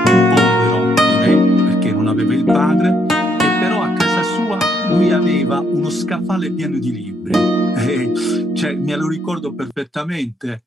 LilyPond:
<<
  \new Staff \with { instrumentName = "Koto" } { \time 4/4 \key ees \minor \tempo 4 = 99 ges'8 bes'4 ees''2 r8 | r4 ees'8 ges'4 bes'4 ees''8~ | ees''2.~ ees''8 r8 | ees''1 | }
  \new Staff \with { instrumentName = "FM electric piano" } { \time 4/4 \key ees \minor <bes, ges bes des' ges'>2 <ges bes des' ees'>2 | <ges bes ees' f''>1 | <f ges bes ees' f'>1 | <ges bes ees' f'>1 | }
>>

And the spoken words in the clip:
più povero di me perché non aveva il padre e però a casa sua lui aveva uno scaffale pieno di libri. Cioè, me lo ricordo perfettamente,